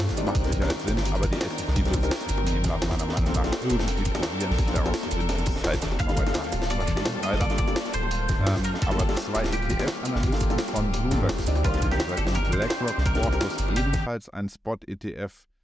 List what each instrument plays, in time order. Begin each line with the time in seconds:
Already playing: felt piano G3 A#3 D4 F4 A4, string section G3 A#3 F4 A4
0.09 kick, snare, closed hi-hat, high bongo, shaker
0.16 felt piano G3 C4 D4 D#4 D5, closed hi-hat, high conga, shaker
0.27 closed hi-hat, high bongo
0.35 sub bass C2, string section D#3 C4 D4 A#4, kick, closed hi-hat
0.44 felt piano G3 C4 D4 D#4 A#4, snare, closed hi-hat, high bongo, shaker
0.53 kick, closed hi-hat, shaker
0.61 felt piano G3 C4 D4 D#4 A#4, snare, closed hi-hat, high bongo
0.70 snare, closed hi-hat
0.79 snare, closed hi-hat, shaker
0.88 sub bass G1, snare, closed hi-hat, high bongo, shaker
0.97 snare
1.05 closed hi-hat, high bongo
1.15 closed hi-hat
1.23 kick, closed hi-hat, high conga, shaker
1.32 snare, high bongo
1.41 snare, closed hi-hat
1.50 high bongo
1.58 closed hi-hat, shaker
1.67 sub bass C2, snare
1.76 sub bass C2, kick, closed hi-hat, high bongo
1.85 felt piano G3 C4 D4 D#4 A#4, snare, closed hi-hat, shaker
1.93 kick, closed hi-hat, high bongo, shaker
2.02 felt piano G3 C4 D4 D#4 A#4, snare, closed hi-hat
2.11 snare, closed hi-hat
2.21 snare, closed hi-hat, high bongo, shaker
2.29 sub bass G1, closed hi-hat, shaker
2.38 high bongo
2.47 closed hi-hat
2.64 kick, snare, closed hi-hat, high bongo, high conga, shaker
2.74 sub bass G1
2.82 snare, closed hi-hat, high bongo
2.91 kick, snare
3.00 closed hi-hat, shaker
3.09 snare, high bongo
3.17 sub bass A#1, string section D4 A4 A#4, kick, closed hi-hat
3.26 felt piano A#3 C4 D4 F4 A4, snare, closed hi-hat, high bongo, shaker
3.34 kick, closed hi-hat, shaker
3.44 felt piano A#3 C4 D4 F4 A4, snare, closed hi-hat
3.52 snare, closed hi-hat, high bongo
3.61 snare, closed hi-hat, shaker
3.70 sub bass F1, snare, closed hi-hat, high bongo, shaker
3.79 snare
3.88 closed hi-hat
3.97 closed hi-hat, high bongo
4.05 kick, closed hi-hat, high conga, shaker
4.15 snare, high bongo
4.23 snare, closed hi-hat
4.41 closed hi-hat, high bongo, shaker
4.50 sub bass A#1, snare
4.58 sub bass A#1, kick, closed hi-hat, high bongo
4.67 felt piano A#3 C4 D4 F4 A4, snare, closed hi-hat, shaker
4.75 kick, closed hi-hat, shaker
4.85 felt piano A#3 C4 D4 F4 A4, snare, closed hi-hat, high bongo
4.94 snare, closed hi-hat
5.03 snare, closed hi-hat, high bongo, shaker
5.11 sub bass F1, closed hi-hat, shaker
5.20 closed hi-hat
5.29 snare, closed hi-hat, high bongo
5.38 snare, shaker
5.46 kick, closed hi-hat, high bongo, high conga, shaker
5.56 sub bass F1, snare
5.64 sub bass F1, snare, closed hi-hat
5.74 kick, snare, closed hi-hat, high bongo, shaker
5.82 sub bass F1, snare, closed hi-hat, high conga, shaker
5.91 snare, high bongo
5.99 sub bass G1, string section G3 A#3 F4 A4, clean electric guitar F5, kick, closed hi-hat
6.08 felt piano G3 A#3 D4 F4 A4, snare, closed hi-hat, high bongo, shaker
6.17 kick, closed hi-hat, shaker
6.26 felt piano G3 A#3 D4 F4 A4, snare, closed hi-hat, high bongo
6.34 snare, closed hi-hat
6.44 snare, closed hi-hat, shaker
6.52 sub bass D1, snare, closed hi-hat, high bongo, shaker
6.62 snare
6.70 clean electric guitar D5, closed hi-hat, high bongo
6.80 closed hi-hat
6.88 kick, closed hi-hat, high conga, shaker
6.96 snare, high bongo
7.05 snare, closed hi-hat
7.15 high bongo
7.23 clean electric guitar D#5, closed hi-hat, shaker
7.32 sub bass G1, snare
7.41 sub bass G1, clean electric guitar D5, kick, closed hi-hat, high bongo
7.50 felt piano G3 A#3 D4 F4 A4, snare, closed hi-hat, shaker
7.58 clean electric guitar D5, kick, closed hi-hat, high bongo, shaker
7.67 felt piano G3 A#3 D4 F4 A4, snare, closed hi-hat
7.76 snare, closed hi-hat
7.85 snare, closed hi-hat, high bongo, shaker
7.93 sub bass D1, clean electric guitar C5, closed hi-hat, shaker
8.03 high bongo
8.11 closed hi-hat
8.29 kick, snare, closed hi-hat, high bongo, high conga, shaker
8.38 sub bass G2
8.47 snare, closed hi-hat, high bongo
8.56 kick, snare
8.64 clean electric guitar A#4, closed hi-hat, shaker
8.74 snare, high bongo
8.82 sub bass G1, string section G4, clean electric guitar A4, kick, closed hi-hat
8.90 felt piano G3 A#3 D4 F4 A4, snare, closed hi-hat, high bongo, shaker
9.00 kick, closed hi-hat, shaker
9.08 felt piano G3 A#3 D4 F4 A4, snare, closed hi-hat
9.16 snare, closed hi-hat, high bongo
9.26 snare, closed hi-hat, shaker
9.35 sub bass D1, snare, closed hi-hat, high bongo, shaker
9.44 snare
9.52 clean electric guitar G4, closed hi-hat
9.62 closed hi-hat, high bongo
9.70 kick, closed hi-hat, high conga, shaker
9.79 snare, high bongo
9.87 snare, closed hi-hat
10.05 closed hi-hat, high bongo, shaker
10.15 sub bass G1, snare
10.23 sub bass G1, kick, closed hi-hat, high bongo
10.32 felt piano G3 A#3 D4 F4 A4, snare, closed hi-hat, shaker
10.41 kick, closed hi-hat, shaker
10.49 felt piano G3 A#3 D4 F4 A4, snare, closed hi-hat, high bongo
10.58 snare, closed hi-hat
10.68 snare, closed hi-hat, high bongo, shaker
10.76 sub bass D1, closed hi-hat, shaker
10.94 closed hi-hat, high bongo
11.11 felt piano G3 A#3 D4 F4 A4, kick, snare, closed hi-hat, high bongo, high conga, shaker
11.21 sub bass G2, high conga
11.29 sub bass F1, snare, closed hi-hat
11.38 kick, snare, closed hi-hat, high bongo, shaker
11.46 sub bass D2, felt piano G3 C4 D4 D#4 D5, closed hi-hat, high conga, shaker
11.55 closed hi-hat, high bongo
11.64 sub bass C2, string section D#3 C4 D4, clean electric guitar F4, kick, closed hi-hat
11.73 felt piano G3 C4 D4 D#4 A#4, snare, closed hi-hat, high bongo, shaker
11.82 kick, closed hi-hat, shaker
11.91 felt piano G3 C4 D4 D#4 A#4, clean electric guitar G4, snare, closed hi-hat, high bongo
12.00 snare, closed hi-hat
12.09 snare, closed hi-hat, shaker
12.17 sub bass G1, clean electric guitar A4, snare, closed hi-hat, high bongo, shaker
12.27 snare
12.35 clean electric guitar A#4, closed hi-hat, high bongo
12.45 closed hi-hat
12.52 clean electric guitar C5, kick, closed hi-hat, high conga, shaker
12.62 snare, high bongo
12.70 snare, closed hi-hat
12.80 high bongo
12.88 closed hi-hat, shaker
12.97 sub bass C2, snare
13.06 sub bass C2, clean electric guitar A#4, kick, closed hi-hat, high bongo
13.15 felt piano G3 C4 D4 D#4 A#4, snare, closed hi-hat, shaker
13.23 kick, closed hi-hat, high bongo, shaker
13.32 felt piano G3 C4 D4 D#4 A#4, snare, closed hi-hat
13.41 snare, closed hi-hat
13.50 snare, closed hi-hat, high bongo, shaker
13.58 sub bass G1, closed hi-hat, shaker
13.68 high bongo
13.76 clean electric guitar G4, closed hi-hat
13.93 kick, snare, closed hi-hat, high bongo, high conga, shaker
14.03 sub bass G1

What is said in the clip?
macht Sicherheit Sinn. Aber die SEC wird sich sich nehmen lassen, meiner Meinung nach, irgendwie probieren, sich daraus zu winnen, um es zeitlich immer weiter nach hinten zu verschieben, leider. Ähm, aber zwei ETF-Analysten von Bloomberg zufolge, die seit dem BlackRock-Vorstoß ebenfalls einen Spot-ETF